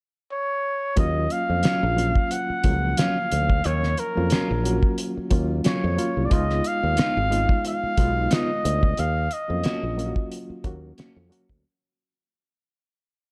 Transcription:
0.32 C#5
0.96 D#2 F#3 A#3 C#4 F4 D#5, kick, closed hi-hat
1.30 F5, closed hi-hat
1.50 F2
1.63 F#3 C#4 F4, muted fingered electric bass stroke, snare, closed hi-hat
1.83 A#1
1.96 F#3 A#3 C#4 F4, closed hi-hat
2.16 kick
2.31 F#5, closed hi-hat
2.50 muted fingered electric bass stroke
2.64 C#2 F3 A#3 C#4, kick, closed hi-hat
2.70 F#3
2.97 F#3 C#4 F4 F5, snare, closed hi-hat
3.32 D2, closed hi-hat
3.50 kick
3.64 D#2 C#5, closed hi-hat
3.83 snare
3.97 A#4, closed hi-hat
4.15 F2 F#3 A#3 C#4 F4
4.30 F#3 C#4 F4, muted fingered electric bass stroke, snare, closed hi-hat
4.51 A#1
4.64 F#3 A#3 C#4 F#4, closed hi-hat
4.83 kick
4.98 closed hi-hat
5.17 muted fingered electric bass stroke
5.30 D#2 F#3 A#3 C#4 F4, kick, closed hi-hat
5.64 F#3 C#4 F4 C#5, muted fingered electric bass stroke, snare, closed hi-hat
5.84 F2
5.96 F#3 A#3 C#4 F4, closed hi-hat
6.17 C2
6.25 D5
6.30 C#2 G#3 B3 D#4 F4 D#5, kick, closed hi-hat
6.50 snare
6.64 F5, closed hi-hat
6.83 D#2
6.97 B3 D#4 F4, muted fingered electric bass stroke, snare, closed hi-hat
7.17 G#1
7.30 G#3 B3 D#4 F4, closed hi-hat
7.49 kick
7.65 F5, closed hi-hat
7.83 muted fingered electric bass stroke
7.97 B1 G#3 B3 D#4 F4, kick, closed hi-hat
8.31 B3 D#4 F4 D#5, snare, closed hi-hat
8.65 D2, closed hi-hat
8.83 kick
8.97 D#2 F5, closed hi-hat
9.31 D#5, closed hi-hat
9.48 F2 F#3 A#3 C#4 F4
9.64 A#3 C#4 F#4, muted fingered electric bass stroke, snare, closed hi-hat
9.83 A#1
9.97 F#3 A#3 C#4 F4, closed hi-hat
10.06 F#4
10.16 kick
10.32 closed hi-hat
10.50 muted fingered electric bass stroke
10.64 D#2 F#3 A#3 C#4 F#4, kick, closed hi-hat
10.98 A#3 C#4 F#4, muted fingered electric bass stroke, snare, closed hi-hat
11.16 F2
11.29 F#3 A#3 C#4 F#4, closed hi-hat
11.49 D2, kick

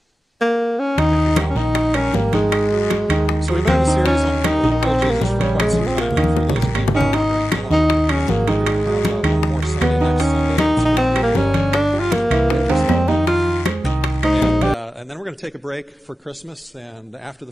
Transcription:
0.41 A#3
0.79 C#4
0.98 D#2 D#3 D#4 D#5, high bongo, high conga, high timbale, long guiro
1.17 high conga
1.36 G3 G4 A#4, high bongo, high conga, high timbale, short guiro, claves
1.50 C#4
1.55 A#1 D#3 D#4 D#5, high bongo, high conga, short guiro
1.75 high bongo, high conga, high timbale, long guiro
1.94 G3 C#4 G4 A#4, high bongo, high conga, high timbale, claves
2.13 G#1 G3 A#3 G4 A#4, high bongo, low bongo, high conga, short guiro
2.33 D#3 G#3 D#4 D#5, high bongo, high conga, high timbale, short guiro
2.52 high bongo, high conga, high timbale, long guiro, claves
2.71 F#3 F#4 G#4, high conga
2.90 high bongo, high conga, high timbale, short guiro
3.09 D#2 D#3 D#4 D#5, high bongo, high conga, high timbale, short guiro, claves
3.29 high bongo, high conga, long guiro
3.48 F#3 F#4 G#4, high bongo, high conga, high timbale
3.67 D#2 C4, high bongo, low bongo, high conga, high timbale, short guiro, claves
3.87 D#3 D#4 D#5, high bongo, high conga, short guiro
4.06 D#3 C#4 D#4 D#5, high bongo, high conga, high timbale, long guiro
4.25 high conga
4.44 G3 D#4 G4 A#4, high bongo, high conga, high timbale, short guiro, claves
4.63 A#1 D#3 D#4 D#5, high bongo, high conga, short guiro
4.71 D#4
4.83 C4, high bongo, high conga, high timbale, long guiro
5.02 G3 G4 A#4, high bongo, high conga, high timbale, claves
5.10 A#3
5.21 A#1 G3 G4 A#4, high bongo, low bongo, high conga, short guiro
5.40 C#3 C#4 C#5, high bongo, high conga, high timbale, short guiro
5.60 G#3, high bongo, high conga, high timbale, long guiro, claves
5.73 high conga
5.79 F3 F4 G#4
5.85 C4, high conga
5.98 A#3, high bongo, high timbale, short guiro
6.10 low conga
6.17 D#2 D#3 D#4 D#5, high bongo, high timbale, short guiro, claves
6.24 high conga
6.37 high bongo, long guiro
6.49 high bongo, low conga
6.55 A#1 G3 G4 A#4, high timbale
6.62 low bongo, low conga
6.74 G#1, high timbale, low timbale, short guiro, claves
6.88 low bongo, low conga
6.94 D#3 C#4 D#4 D#5, short guiro
7.01 low bongo, low conga
7.13 D#3 D#4, high bongo, high conga, high timbale, long guiro
7.33 high conga
7.52 F#3 F#4 G#4, high bongo, high conga, high timbale, short guiro, claves
7.70 D#2 D#3 D#4 D#5, high bongo, high conga, short guiro
7.90 high bongo, high conga, high timbale, long guiro
8.09 F#3 C#4 F#4 G#4, high bongo, high conga, high timbale, claves
8.28 G#1 F#3 A#3 F#4 G#4, high bongo, low bongo, high conga, short guiro
8.47 D#3 G#3 D#4 D#5, high bongo, high conga, high timbale, short guiro
8.66 high bongo, high timbale, long guiro, claves
8.86 F#3 F#4 G#4, high conga
9.05 high bongo, high conga, high timbale, short guiro
9.23 D#2 D#3 D#4 D#5, high bongo, high conga, high timbale, short guiro, claves
9.43 high bongo, high conga, long guiro
9.62 F#3 F#4 G#4, high bongo, high conga, high timbale
9.81 D#2 B3, high bongo, low bongo, high conga, high timbale, low timbale, short guiro, claves
10.01 D#3 D#4 D#5, high bongo, high conga, short guiro
10.20 D#3 C#4 D#4 D#5, high bongo, high conga, high timbale, long guiro
10.39 high conga
10.58 G3 D#4 G4 A#4, high bongo, high conga, high timbale, short guiro, claves
10.77 A#1 D#3 D#4 D#5, high bongo, high conga, short guiro
10.85 D#4
10.97 C4, high bongo, high conga, high timbale, long guiro
11.16 G3 G4 A#4, high bongo, high conga, high timbale, claves
11.23 A#3
11.34 G1 G3 C#4 G4 A#4, high bongo, low bongo, high conga, short guiro
11.54 D3 D4 D5, high bongo, high conga, high timbale, short guiro
11.73 D4, high bongo, high conga, high timbale, long guiro, claves
11.92 F3 F4 G4, high conga
12.00 F4
12.12 A#3, high bongo, high conga, high timbale, short guiro
12.30 C2 E3 E4 E5, high bongo, high conga, high timbale, short guiro, claves
12.50 high bongo, high conga, high timbale, long guiro
12.69 D#2 G#3 C4 G#4 A#4, high bongo, high conga, high timbale
12.88 F2, high bongo, low bongo, high conga, low timbale, short guiro, claves
13.08 D#3 D#4 D#5, high bongo, high conga, low timbale, short guiro
13.27 D#3 D#4 F4 D#5, high bongo, high conga, high timbale, long guiro
13.46 high conga
13.66 G#3 G#4 C5, high bongo, high conga, high timbale, short guiro, claves
13.84 C2 D#3 D#4 D#5, high bongo, high conga, short guiro
14.04 high bongo, high conga, high timbale, long guiro
14.23 G#3 D#4 G#4 C5, high bongo, high conga, high timbale, claves
14.42 A#1 G#3 G#4 C5, high bongo, low bongo, high conga, low timbale, short guiro
14.61 D3 D4 G4 D5, high bongo, high conga, high timbale, short guiro

